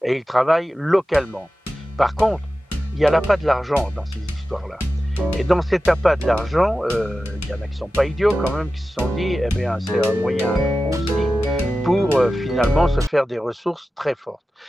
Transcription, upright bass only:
1.66 2.54 C#2 medium
2.71 3.59 C#2 medium
3.77 4.64 C#2 medium
4.81 5.69 C#2 medium
5.85 6.73 C#2 medium
6.90 7.78 C#2 medium
7.94 8.82 C#2 medium
8.99 9.47 C#2 medium
9.51 10.52 F#2 medium
10.56 11.56 C#2 medium
11.59 12.60 A1 medium
12.63 13.07 E1 medium

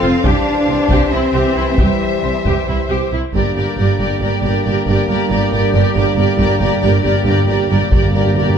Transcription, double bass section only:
0.03 0.11 F1 soft
0.24 0.32 C2 medium
0.68 0.76 C2 soft
0.90 0.98 C2 soft
1.11 1.19 C2 soft
1.33 1.41 C2 soft
1.56 1.64 C2 soft
1.78 1.86 C2 soft
2.23 2.31 C2 soft
2.45 2.53 C2 soft
2.68 2.76 C2 soft
2.90 2.98 C2 soft
3.12 3.20 C2 soft
3.34 3.42 G1 soft
3.56 3.64 G1 soft
3.78 3.86 G1 soft
4.00 4.08 G1 soft
4.21 4.29 G1 soft
4.43 4.51 G1 soft
4.66 4.74 G1 soft
4.87 4.95 G1 medium
5.09 5.17 G1 soft
5.31 5.39 G1 medium
5.53 5.61 G1 soft
5.74 5.82 G1 medium
5.96 6.04 G1 soft
6.17 6.25 G1 medium
6.38 6.46 G1 medium
6.61 6.69 G1 medium
6.83 6.91 G1 medium
7.04 7.12 G1 soft
7.26 7.34 G1 soft
7.48 7.56 G1 soft
7.70 7.78 G1 soft
7.92 8.00 G1 soft
8.14 8.22 G1 soft
8.37 8.45 G1 soft

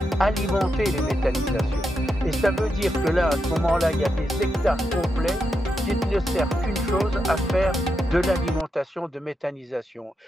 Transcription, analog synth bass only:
0.24 0.32 C2 medium
0.36 0.44 C2 loud
0.49 0.56 C2 medium
0.73 0.81 C2 medium
0.86 0.93 C2 loud
0.98 1.06 C2 medium
1.22 1.30 G1 medium
1.35 1.43 G1 loud
1.47 1.55 G1 medium
1.72 1.79 C2 medium
1.84 1.92 C2 loud
1.96 2.04 C2 medium
2.21 2.29 C2 medium
2.33 2.41 C2 loud
2.46 2.53 C2 medium
2.70 2.78 C2 medium
2.82 2.90 C2 loud
2.95 3.02 C2 medium
3.19 3.27 C2 medium
3.32 3.39 C2 loud
3.44 3.52 C2 medium
3.68 3.76 D#2 medium
3.81 3.88 D#2 loud
3.93 4.01 D#2 medium
4.18 4.25 C2 medium
4.30 4.38 C2 loud
4.42 4.50 C2 medium
4.67 4.75 C2 medium
4.79 4.87 C2 loud
4.91 4.99 C2 medium
5.16 5.24 G1 medium
5.28 5.36 G1 loud
5.41 5.48 G1 medium
5.65 5.73 C2 medium
5.77 5.85 C2 loud
5.90 5.97 C2 loud
6.14 6.22 C2 medium
6.27 6.34 C2 loud
6.39 6.47 C2 medium
6.63 6.71 C2 medium
6.76 6.84 C2 loud
6.88 6.96 C2 medium
7.13 7.20 C2 medium
7.25 7.33 C2 loud
7.37 7.45 C2 medium
7.62 7.70 D#2 medium
7.74 7.82 D#2 loud
7.86 7.94 D#2 medium
8.11 8.19 C2 medium
8.23 8.31 C2 loud
8.36 8.43 C2 medium

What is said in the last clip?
alimenter les méthanisations. Et ça veut dire que là, à ce moment-là, il y a des hectares complets qui ne servent qu'une chose, à faire de l'alimentation de méthanisation.